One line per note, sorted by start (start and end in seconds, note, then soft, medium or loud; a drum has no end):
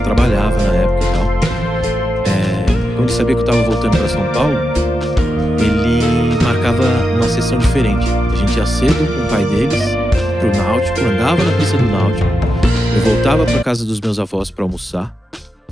0.00 0.15 G1 medium
0.00 0.17 F3 medium
0.00 0.18 A#3 medium
0.00 0.20 A#3 medium
0.00 0.18 D4 medium
0.00 0.18 F4 medium
0.00 0.20 F4 medium
0.00 0.16 A#4 medium
0.00 0.15 C5 loud
0.00 0.16 D5 medium
0.00 2.64 F5 medium
0.00 0.16 D6 medium
0.17 1.38 F1 loud
0.17 0.38 F2 medium
0.17 0.38 C3 medium
0.17 2.64 F3 medium
0.17 0.39 F3 medium
0.17 0.38 A3 medium
0.17 0.37 C4 medium
0.17 0.36 F4 medium
0.17 2.65 A4 medium
0.17 2.65 C5 medium
0.17 2.65 C6 medium
0.17 kick loud
0.17 closed hi-hat medium
0.21 0.98 C5 medium
0.37 0.57 F3 soft
0.37 0.58 A3 medium
0.37 0.59 C4 medium
0.37 0.59 F4 medium
0.58 0.99 F3 medium
0.58 1.00 A3 medium
0.58 1.41 C4 soft
0.58 1.00 C4 medium
0.58 1.01 F4 medium
0.58 closed hi-hat medium
1.00 1.41 F3 medium
1.00 1.42 A3 medium
1.00 1.42 C4 medium
1.00 1.42 F4 medium
1.00 1.83 A4 medium
1.00 snare soft
1.00 closed hi-hat medium
1.41 2.22 A1 medium
1.41 1.63 F2 medium
1.41 1.63 C3 medium
1.41 1.63 F3 medium
1.41 1.63 A3 medium
1.41 2.24 C4 medium
1.41 1.62 C4 medium
1.41 1.61 F4 medium
1.41 2.33 C5 medium
1.41 snare loud
1.41 closed hi-hat loud
1.62 1.82 F3 soft
1.62 1.83 A3 soft
1.62 1.84 C4 soft
1.62 1.83 F4 soft
1.83 2.24 F3 medium
1.83 2.24 A3 medium
1.83 2.26 C4 medium
1.83 2.26 F4 medium
1.83 2.65 A4 medium
1.83 closed hi-hat medium
2.25 2.65 A1 medium
2.25 2.66 F3 soft
2.25 2.68 A3 medium
2.25 2.66 C4 medium
2.25 2.68 C4 medium
2.25 2.67 F4 medium
2.25 closed hi-hat medium
2.67 3.89 A#1 medium
2.67 2.88 A#2 medium
2.67 2.89 F3 medium
2.67 3.50 A#3 medium
2.67 2.89 A#3 medium
2.67 2.88 D4 medium
2.67 2.86 F4 medium
2.67 5.14 A#4 medium
2.67 3.55 A#4 loud
2.67 5.14 D5 medium
2.67 12.59 F5 medium
2.67 5.14 D6 medium
2.67 kick loud
2.67 closed hi-hat medium
2.88 3.08 A#3 soft
2.88 3.09 D4 medium
2.88 3.09 F4 medium
3.08 3.49 F3 medium
3.08 3.50 A#3 medium
3.08 3.50 D4 medium
3.08 3.90 F4 soft
3.08 3.51 F4 medium
3.08 closed hi-hat medium
3.50 3.91 F3 medium
3.50 3.92 A#3 medium
3.50 4.32 A#3 soft
3.50 3.92 D4 medium
3.50 3.92 F4 medium
3.50 3.64 D5 loud
3.50 closed hi-hat medium
3.92 4.72 D2 medium
3.92 4.13 A#2 medium
3.92 4.13 F3 medium
3.92 4.13 A#3 medium
3.92 4.12 D4 medium
3.92 4.74 F4 medium
3.92 4.11 F4 medium
3.92 5.19 C5 medium
3.92 snare loud
3.92 closed hi-hat medium
4.12 4.32 A#3 soft
4.12 4.33 D4 soft
4.12 4.33 F4 medium
4.33 4.73 F3 medium
4.33 5.14 A#3 medium
4.33 4.74 A#3 medium
4.33 4.75 D4 medium
4.33 4.76 F4 medium
4.33 closed hi-hat medium
4.74 5.15 D2 loud
4.74 5.16 F3 medium
4.74 5.16 A#3 medium
4.74 5.17 D4 medium
4.74 5.16 F4 medium
4.74 closed hi-hat medium
5.16 6.37 D#2 loud
5.16 5.37 D#3 medium
5.16 7.60 D#3 medium
5.16 5.37 F#3 medium
5.16 5.37 A#3 medium
5.16 10.08 A#3 medium
5.16 5.37 D#4 medium
5.16 5.35 F4 medium
5.16 5.60 A#4 medium
5.16 7.61 D#5 medium
5.16 7.62 D#6 medium
5.16 kick loud
5.16 closed hi-hat medium
5.36 5.57 A#3 soft
5.36 5.58 D#4 soft
5.36 5.58 F4 medium
5.57 5.97 F#3 medium
5.57 7.19 A#3 soft
5.57 5.98 A#3 medium
5.57 5.99 D#4 medium
5.57 6.00 F4 medium
5.57 6.02 A#4 medium
5.57 closed hi-hat medium
5.99 6.39 F#3 medium
5.99 6.40 A#3 medium
5.99 6.80 D#4 medium
5.99 6.40 D#4 medium
5.99 6.41 F4 medium
5.99 snare soft
5.99 closed hi-hat medium
6.03 6.42 A4 medium
6.40 7.19 F#2 loud
6.40 6.61 D#3 medium
6.40 6.61 F#3 medium
6.40 6.61 A#3 medium
6.40 6.61 D#4 medium
6.40 6.60 F4 medium
6.40 7.61 F#4 medium
6.40 7.30 A#4 medium
6.40 snare loud
6.40 closed hi-hat medium
6.61 6.81 A#3 soft
6.61 6.82 D#4 soft
6.61 6.82 F4 soft
6.81 7.21 F#3 medium
6.81 7.22 A#3 medium
6.81 7.62 D#4 medium
6.81 7.23 D#4 medium
6.81 7.24 F4 medium
6.81 snare soft
6.81 closed hi-hat soft
7.22 7.62 A1 loud
7.22 7.64 F#3 medium
7.22 7.62 A#3 medium
7.22 7.64 A#3 medium
7.22 7.65 D#4 medium
7.22 7.64 F4 medium
7.22 closed hi-hat medium
7.63 8.84 A#1 loud
7.63 7.85 A#2 medium
7.63 7.85 F3 medium
7.63 8.45 A#3 medium
7.63 7.85 A#3 medium
7.63 7.84 D4 loud
7.63 7.83 F4 medium
7.63 10.10 D5 medium
7.63 10.10 D6 medium
7.63 kick loud
7.63 closed hi-hat medium
7.85 8.05 A#3 medium
7.85 8.06 D4 medium
7.85 8.05 F4 medium
8.05 8.45 F3 medium
8.05 8.46 A#3 medium
8.05 8.47 D4 medium
8.05 8.86 F4 soft
8.05 8.47 F4 medium
8.05 closed hi-hat medium
8.46 8.87 F3 medium
8.46 9.28 A#3 medium
8.46 8.87 A#3 medium
8.46 8.87 D4 medium
8.46 8.88 F4 medium
8.46 closed hi-hat medium
8.87 9.66 D2 medium
8.87 9.08 A#2 medium
8.87 9.09 F3 medium
8.87 9.09 A#3 medium
8.87 9.08 D4 medium
8.87 9.69 F4 medium
8.87 9.07 F4 medium
8.87 snare loud
8.87 closed hi-hat loud
8.91 9.75 A#4 medium
9.08 9.28 A#3 soft
9.08 9.29 D4 soft
9.08 9.29 F4 medium
9.28 9.69 F3 medium
9.28 9.70 A#3 medium
9.28 10.10 A#3 medium
9.28 9.70 D4 medium
9.28 9.71 F4 medium
9.28 closed hi-hat soft
9.70 10.10 G1 loud
9.70 10.11 F3 medium
9.70 10.12 A#3 medium
9.70 10.13 D4 medium
9.70 10.11 F4 medium
9.70 10.12 F4 medium
9.70 9.79 D5 medium
9.70 closed hi-hat medium
9.80 9.86 D#5 medium
9.87 10.14 D5 loud
10.12 10.33 F2 medium
10.12 11.33 F2 loud
10.12 10.33 C3 medium
10.12 12.59 F3 medium
10.12 10.33 F3 medium
10.12 10.33 A3 medium
10.12 10.32 C4 medium
10.12 10.31 F4 medium
10.12 12.61 C5 medium
10.12 10.97 C5 loud
10.12 12.61 A5 medium
10.12 12.61 C6 medium
10.12 kick loud
10.12 closed hi-hat medium
10.32 10.52 F3 soft
10.32 10.53 A3 soft
10.32 10.54 C4 medium
10.32 10.53 F4 medium
10.53 10.94 F3 medium
10.53 10.96 A3 medium
10.53 11.36 C4 soft
10.53 10.96 C4 medium
10.53 10.96 F4 medium
10.53 closed hi-hat medium
10.95 11.37 F3 medium
10.95 11.37 C4 medium
10.95 11.78 F4 medium
10.95 11.38 F4 medium
10.95 11.36 A#4 medium
10.95 closed hi-hat medium
11.37 11.58 F2 medium
11.37 12.17 G2 medium
11.37 11.59 C3 medium
11.37 11.59 F3 medium
11.37 11.58 A3 medium
11.37 12.19 C4 medium
11.37 11.57 C4 medium
11.37 11.56 F4 medium
11.37 12.28 A4 medium
11.37 snare medium
11.58 11.78 F3 soft
11.58 11.78 A3 soft
11.58 11.79 C4 soft
11.58 11.79 F4 soft
11.58 snare medium
11.79 12.20 F3 medium
11.79 12.21 A3 medium
11.79 12.22 C4 medium
11.79 12.61 F4 soft
11.79 12.22 F4 medium
11.79 high tom medium
12.00 mid tom medium
12.21 12.61 A1 medium
12.21 12.62 F3 medium
12.21 12.63 A3 medium
12.21 12.62 C4 medium
12.21 12.64 C4 medium
12.21 12.63 F4 medium
12.21 mid tom medium
12.42 floor tom medium
12.63 13.63 A#1 loud
12.63 12.84 A#2 medium
12.63 12.84 F3 medium
12.63 13.45 A#3 medium
12.63 12.84 A#3 medium
12.63 12.84 D4 medium
12.63 12.82 F4 medium
12.63 13.05 A#4 loud
12.63 kick loud
12.63 crash loud
12.84 13.04 A#3 medium
12.84 13.05 D4 medium
12.84 13.05 F4 medium
13.05 13.45 F3 medium
13.05 13.46 A#3 medium
13.05 13.47 D4 medium
13.05 13.63 F4 medium
13.05 13.47 F4 medium
13.05 13.44 C5 loud
13.05 closed hi-hat medium
13.46 13.63 F3 medium
13.46 13.63 A#3 medium
13.46 13.63 D4 medium
13.46 13.63 F4 medium
13.46 13.63 D5 loud
13.46 snare soft
13.46 closed hi-hat medium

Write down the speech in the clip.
trabalhava na época e tal, é, como ele sabia que eu tava voltando para São Paulo, ele marcava uma sessão diferente. A gente ia cedo com o pai deles pro Náutico, andava na pista do Náutico. Eu voltava para casa dos meus avós para almoçar